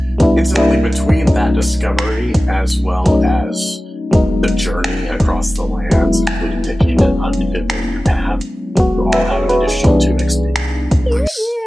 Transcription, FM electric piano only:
0.00 0.18 G3 medium
0.00 0.20 B3 medium
0.00 0.21 D4 medium
0.00 0.22 E4 medium
0.18 0.53 G3 medium
0.18 0.56 B3 medium
0.18 0.56 D4 medium
0.22 0.57 E4 medium
0.54 1.12 G3 medium
0.54 1.13 A#3 medium
0.54 1.13 D4 medium
0.58 1.14 E4 medium
1.26 2.29 F#3 medium
1.26 2.29 A3 medium
1.26 2.30 C#4 medium
1.30 2.31 D#4 medium
3.04 3.82 F#3 medium
3.04 3.82 A3 medium
3.04 3.83 C#4 medium
3.08 3.84 D#4 medium
4.11 5.14 F#3 medium
4.11 5.15 G#3 medium
4.11 5.16 B3 medium
4.15 5.16 D#4 medium
5.90 6.67 F#3 medium
5.90 6.68 G#3 medium
5.90 6.69 B3 medium
5.94 6.69 E4 medium
6.97 8.00 F#3 medium
6.97 8.01 G#3 medium
6.97 8.01 B3 medium
7.01 8.02 C#4 medium
8.75 9.53 F#3 medium
8.75 9.54 G#3 medium
8.75 9.54 B3 medium
8.80 9.14 F#4 medium
9.13 9.30 B4 medium
9.13 9.30 E5 medium
9.31 9.48 G#4 medium
9.31 9.48 C#5 medium
9.49 9.66 F#4 medium
9.49 9.66 B4 medium
9.67 10.01 D#4 medium
9.67 10.01 G#4 medium
9.83 10.86 E3 medium
9.83 10.87 G3 medium
9.83 10.87 B3 medium
9.87 10.88 D4 medium

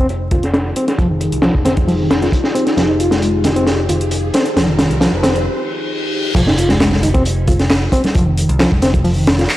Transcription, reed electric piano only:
0.32 0.43 F4 medium
0.76 0.84 C4 medium
0.98 1.07 F3 medium
1.10 1.42 D#3 medium
1.43 1.54 F3 loud
1.65 1.74 C4 loud
1.88 1.96 F3 medium
2.00 2.21 D#3 medium
2.22 2.27 F4 medium
2.55 2.63 C4 loud
2.77 2.82 F3 loud
2.88 2.99 D#4 medium
3.00 3.11 F4 medium
3.11 3.43 G#3 medium
3.44 3.50 D#4 medium
3.56 3.64 C4 loud
3.89 4.01 F4 medium
4.34 4.42 C4 loud
4.56 4.65 F3 medium
4.68 5.00 D#3 medium
5.00 5.12 F3 loud
5.23 5.32 C4 loud
6.36 6.41 F3 loud
6.47 6.57 D#4 medium
6.58 6.69 F4 medium
6.70 7.02 G#3 medium
7.03 7.08 D#4 medium
7.14 7.22 C4 loud
7.48 7.59 F4 medium
7.92 8.01 C4 loud
8.15 8.23 F3 medium
8.27 8.59 D#3 medium
8.59 8.71 F3 loud
8.82 8.90 C4 loud
9.05 9.13 F3 medium
9.16 9.37 D#3 medium
9.38 9.43 F4 medium

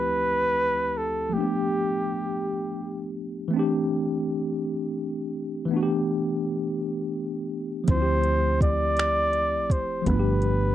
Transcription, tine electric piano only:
0.00 1.27 D2 soft
0.00 1.29 F3 soft
0.00 1.29 A3 soft
0.00 1.31 C4 soft
0.00 1.32 E4 soft
0.00 1.33 G4 medium
1.30 3.46 F3 soft
1.30 3.47 A3 soft
1.35 1.41 A#3 soft
1.35 3.50 D4 soft
1.41 3.52 B3 soft
1.41 3.51 G4 medium
3.48 5.64 E3 medium
3.48 5.65 A3 medium
3.54 5.67 C4 medium
3.54 5.68 D4 medium
3.59 5.70 G4 medium
5.65 7.82 E3 medium
5.65 7.83 A3 medium
5.71 7.85 B3 medium
5.71 7.86 D4 medium
5.76 5.80 F#4 medium
5.83 7.90 G4 medium
7.84 10.00 F3 medium
7.84 10.02 A3 soft
7.89 10.03 C4 soft
7.89 10.04 E4 soft
7.95 7.98 F4 soft
8.02 10.09 G4 medium
10.02 10.74 F3 medium
10.02 10.74 A3 soft
10.07 10.74 B3 soft
10.07 10.74 D4 soft
10.13 10.16 F4 soft
10.19 10.74 G4 medium

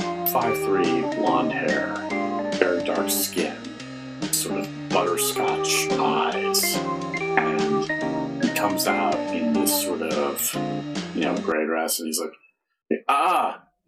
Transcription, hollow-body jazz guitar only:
0.00 0.22 D4 soft
0.00 0.22 G4 medium
1.26 1.90 D#3 soft
1.26 1.90 C#4 soft
1.26 1.91 G4 soft
1.26 1.91 C5 soft
2.10 2.74 G#3 soft
2.10 2.75 D4 soft
2.10 2.75 G4 soft
2.95 3.20 G#3 soft
2.95 3.20 D4 medium
2.95 3.20 G4 medium
4.50 4.63 G#3 soft
4.50 4.63 D4 soft
4.50 4.63 G4 soft
5.90 6.15 D#3 medium
5.90 6.15 C#4 medium
5.90 6.15 G4 medium
5.90 6.16 C5 medium
6.74 7.16 D#3 soft
6.74 7.17 C#4 soft
6.74 7.17 G4 soft
6.74 7.17 C5 medium
8.01 8.65 E3 medium
8.01 8.65 A#3 medium
8.01 8.66 C#4 soft
8.01 8.66 G4 medium
8.86 9.10 G#3 medium
8.86 9.11 D4 soft
8.86 9.11 G4 medium
9.54 9.68 G#3 medium
9.54 9.68 D4 medium
9.54 9.68 G4 medium
10.54 10.78 D3 medium
10.54 10.79 G#3 soft
10.54 10.79 C4 medium
10.54 10.79 F4 medium
11.24 11.37 F3 soft
11.24 11.37 B3 medium
11.24 11.37 D#4 medium

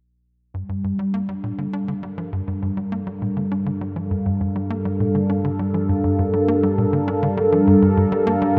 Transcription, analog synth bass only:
0.54 0.63 G2 medium
0.69 0.83 G2 medium
0.84 0.93 G2 medium
0.99 1.13 G3 medium
1.14 1.23 A#3 medium
1.29 1.34 G3 medium
1.44 1.53 A#2 medium
1.58 1.67 D3 medium
1.73 1.87 D4 medium
1.88 1.94 D3 medium
2.03 2.12 G3 medium
2.18 2.31 F3 medium
2.33 2.42 G2 medium
2.48 2.61 G2 medium
2.62 2.71 G2 medium
2.77 2.91 G3 medium
2.92 3.01 A#3 medium
3.07 3.12 G3 medium
3.22 3.31 A#2 medium
3.37 3.46 D3 medium
3.52 3.65 D4 medium
3.66 3.72 D3 medium
3.81 3.90 G3 medium
3.96 4.10 F3 medium
4.11 4.20 G2 medium
4.26 4.39 G2 medium
4.41 4.50 G2 medium
4.56 4.69 G3 medium
4.70 4.79 A#3 loud
4.85 4.91 G3 medium
5.00 5.09 A#2 medium
5.15 5.24 D3 medium
5.30 5.43 D4 medium
5.45 5.50 D3 loud
5.59 5.68 G3 medium
5.74 5.88 F3 medium
5.89 5.98 G2 medium
6.04 6.17 G2 medium
6.19 6.28 G2 medium
6.34 6.47 G3 medium
6.48 6.57 A#3 medium
6.63 6.69 G3 medium
6.78 6.87 A#2 medium
6.93 7.02 D3 medium
7.08 7.21 D4 medium
7.23 7.28 D3 medium
7.37 7.47 G3 medium
7.52 7.66 F3 medium
7.67 7.76 G2 medium
7.82 7.96 G2 medium
7.97 8.06 G2 medium
8.12 8.25 G3 medium
8.27 8.36 A#3 medium
8.42 8.47 G3 medium

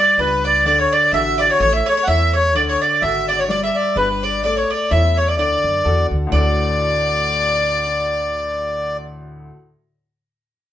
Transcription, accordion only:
0.00 0.20 D5 loud
0.20 0.46 B4 loud
0.46 0.66 D5 loud
0.67 0.79 D5 loud
0.80 0.93 C#5 loud
0.93 1.12 D5 loud
1.14 1.40 E5 loud
1.41 1.51 D5 loud
1.51 1.60 C#5 loud
1.61 1.73 C#5 loud
1.76 1.88 E5 medium
1.88 2.04 C#5 loud
2.03 2.08 F#5 medium
2.10 2.35 E5 loud
2.36 2.54 C#5 loud
2.56 2.62 D5 loud
2.69 2.80 C#5 medium
2.81 3.03 D5 medium
3.02 3.26 E5 loud
3.28 3.39 D5 loud
3.39 3.44 C#5 medium
3.49 3.61 D5 loud
3.63 3.76 E5 medium
3.75 3.97 D5 loud
3.97 4.09 B4 loud
4.23 4.43 D5 medium
4.45 4.56 D5 loud
4.57 4.70 C#5 medium
4.70 4.92 D5 loud
4.91 5.18 E5 loud
5.17 5.28 C#5 loud
5.28 5.35 D5 medium
5.37 6.07 D5 loud
6.33 8.97 D5 loud

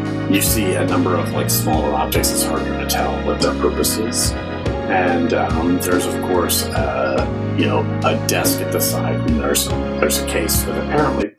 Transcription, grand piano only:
0.00 0.86 G#2 medium
0.00 0.43 G#3 medium
0.00 0.43 C#4 medium
0.00 0.43 D#4 medium
0.00 0.44 F#4 medium
0.00 0.44 G#4 medium
0.88 2.11 G#2 medium
0.88 1.68 A#3 medium
0.88 1.68 C4 medium
0.88 1.69 F4 medium
0.88 1.69 F#4 medium
0.88 1.69 G#4 medium
2.15 3.37 C#3 medium
2.15 2.94 A#3 medium
2.15 2.94 C#4 medium
2.15 2.94 D#4 medium
2.15 2.95 F4 medium
2.15 2.95 G#4 medium
3.39 4.62 C#3 medium
3.39 4.19 G#3 medium
3.39 4.20 B3 medium
3.39 4.20 C#4 medium
3.39 4.20 F4 medium
3.39 4.20 G#4 medium
4.65 5.45 A#3 medium
4.65 5.45 C#4 medium
4.65 5.46 F4 medium
4.65 5.46 F#4 medium
4.65 4.73 G4 medium
4.73 5.49 G#4 medium
5.92 6.71 A#3 medium
5.92 6.72 C#4 medium
5.92 6.72 F4 medium
5.92 6.72 F#4 medium
5.92 5.99 G4 medium
6.00 6.76 G#4 medium
7.17 8.39 G#2 medium
7.17 7.97 A#3 loud
7.17 7.97 C#4 medium
7.17 7.97 D#4 medium
7.17 7.97 F#4 medium
7.17 7.97 G#4 loud
8.43 9.23 A#3 medium
8.43 9.23 C#4 medium
8.43 9.24 D#4 medium
8.43 9.24 F#4 medium
8.43 9.24 A#4 medium
9.69 10.92 C#3 medium
9.69 10.49 G#3 medium
9.69 10.49 C4 medium
9.69 10.50 C#4 medium
9.69 10.50 F4 medium
9.69 10.50 G#4 loud
10.96 11.23 G#3 medium
10.96 11.23 C4 medium
10.96 11.23 C#4 medium
10.96 11.03 D#4 medium
10.96 11.23 A#4 medium
11.04 11.23 F4 medium

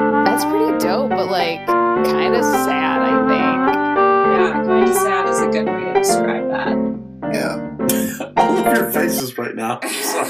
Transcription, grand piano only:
0.00 0.20 A3 medium
0.00 0.20 A4 medium
0.00 0.20 C5 medium
0.25 0.36 G3 medium
0.25 0.37 G4 medium
0.25 0.37 G5 medium
0.39 0.62 G3 medium
0.39 0.63 G4 medium
0.39 0.63 G5 medium
0.68 0.79 A#3 medium
0.68 0.79 A#4 medium
0.68 0.80 C5 medium
0.82 1.05 A3 medium
0.82 1.05 A4 medium
0.82 1.05 C5 medium
1.10 1.34 F#3 medium
1.10 1.34 F#4 medium
1.10 1.34 F#5 medium
1.39 1.62 G3 medium
1.39 1.62 G4 medium
1.39 1.63 G5 medium
1.68 1.91 A#3 medium
1.68 1.91 A#4 medium
1.68 1.91 D5 medium
1.96 2.19 A3 medium
1.96 2.19 A4 medium
1.96 2.20 C5 medium
2.25 2.48 A3 medium
2.25 2.48 A4 medium
2.25 2.48 C5 medium
2.53 2.64 G3 medium
2.53 2.65 G4 medium
2.53 2.65 G5 medium
2.67 2.90 G3 medium
2.67 2.91 G4 medium
2.67 2.91 G5 medium
2.96 3.07 A#3 medium
2.96 3.07 A#4 medium
2.96 3.07 C5 medium
3.10 3.33 A3 medium
3.10 3.34 A4 medium
3.10 3.34 C5 medium
3.39 3.62 F#3 medium
3.39 3.62 F#4 medium
3.39 3.62 F#5 medium
3.67 3.90 G3 medium
3.67 3.90 G4 medium
3.67 3.90 G5 medium
3.95 4.19 A#3 medium
3.95 4.19 A#4 medium
3.95 4.19 D5 medium
4.24 4.47 A3 medium
4.24 4.47 A4 medium
4.24 4.47 C5 medium
4.52 4.75 A3 medium
4.52 4.75 A4 medium
4.52 4.76 C5 medium
4.81 4.92 G3 medium
4.81 4.92 G4 medium
4.81 4.93 G5 medium
4.95 5.18 G3 medium
4.95 5.18 G4 medium
4.95 5.19 G5 medium
5.24 5.35 A#3 medium
5.24 5.35 A#4 medium
5.24 5.35 C5 medium
5.38 5.61 A3 medium
5.38 5.61 A4 medium
5.38 5.61 C5 medium
5.66 5.89 F#3 medium
5.66 5.90 F#4 medium
5.66 5.90 F#5 medium
5.95 6.06 G3 medium
5.95 6.06 G4 medium
5.95 6.06 G5 medium
6.08 6.27 F3 medium
6.08 6.28 A3 soft
6.08 6.28 A#3 medium
6.08 6.35 F4 medium
6.08 6.35 A#4 medium
6.08 6.35 D5 medium
6.08 6.35 F5 medium
6.38 6.51 C4 soft
6.38 6.51 C5 medium
6.65 6.84 F#3 medium
6.65 6.85 A3 medium
6.65 6.85 C4 medium
7.22 7.63 D#3 medium
7.22 7.63 A#3 soft
7.22 7.63 D4 medium
7.79 7.98 F#3 medium
7.79 7.99 A3 medium
7.79 7.99 C4 medium
8.36 8.77 F3 medium
8.36 8.77 A3 soft
8.36 8.78 A#3 medium
8.36 8.63 A#4 medium
8.36 8.63 F5 medium
8.36 8.63 G5 medium
8.36 8.63 A#5 medium
8.65 8.74 F4 medium
8.65 8.74 A#4 medium
8.65 8.74 D5 medium
8.65 8.74 F5 medium
8.94 9.20 F#3 medium
8.94 9.20 A3 medium
8.94 9.20 C4 medium

